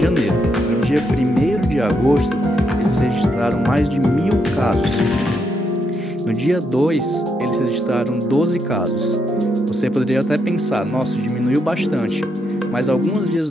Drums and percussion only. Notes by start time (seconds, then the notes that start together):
0.02 kick, shaker
0.17 snare, shaker
0.29 high conga, shaker
0.44 kick, high conga, shaker
0.56 kick, snare, clap, shaker
0.71 shaker
0.83 cross-stick, high conga, low conga, shaker
0.97 snare, shaker
1.09 kick, low conga, shaker
1.24 shaker
1.36 high conga, shaker
1.52 shaker
1.63 kick, shaker
1.77 shaker
1.89 cross-stick, high conga, low conga, shaker
2.05 shaker
2.16 kick, shaker
2.31 cross-stick, shaker
2.43 high conga, shaker
2.58 kick, cross-stick, high conga, shaker
2.70 kick, clap, shaker
2.85 shaker
2.97 high conga, low conga, shaker
3.12 shaker
3.24 kick, low conga, shaker
3.38 shaker
3.51 high conga, shaker
3.65 cross-stick, shaker
3.77 kick, shaker
3.92 shaker
4.04 high conga, low conga, shaker
4.19 shaker
4.31 kick, shaker
4.46 snare, shaker
4.57 high conga, shaker
4.73 kick, high conga, shaker
4.85 kick, snare, shaker
4.92 snare
5.00 snare, shaker
5.06 snare
5.12 snare, open hi-hat, high conga, low conga, shaker
5.19 snare
5.26 snare, shaker
5.32 snare
5.39 shaker
5.53 shaker
5.66 shaker
5.81 shaker
5.92 shaker
6.06 shaker
6.18 shaker
6.34 shaker
6.45 shaker
6.60 shaker
6.72 shaker
6.87 shaker
6.99 shaker
7.14 shaker
7.26 shaker
7.41 shaker
7.53 shaker
7.67 shaker
7.79 shaker
7.95 shaker
8.06 shaker
8.20 shaker
8.32 shaker
8.48 shaker
8.60 shaker
8.74 shaker
8.86 shaker
9.01 shaker
9.13 shaker
9.28 shaker
9.40 shaker
9.55 shaker
9.67 shaker
9.81 shaker
9.94 shaker
10.09 shaker
10.20 shaker
10.35 shaker
10.47 shaker
10.62 shaker
10.74 shaker
10.89 shaker
11.00 shaker
11.16 shaker
11.28 shaker
11.42 shaker
11.55 shaker
11.69 shaker
11.81 shaker
11.95 shaker
12.08 shaker
12.23 cross-stick, shaker
12.35 shaker
12.49 shaker
12.61 cross-stick, shaker
12.77 shaker
12.88 shaker
13.03 shaker
13.14 shaker
13.30 shaker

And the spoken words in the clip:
Janeiro. No dia 1 de agosto, eles registraram mais de mil casos. No dia 2, eles registraram 12 casos. Você poderia até pensar, nossa, diminuiu bastante. Mas alguns dias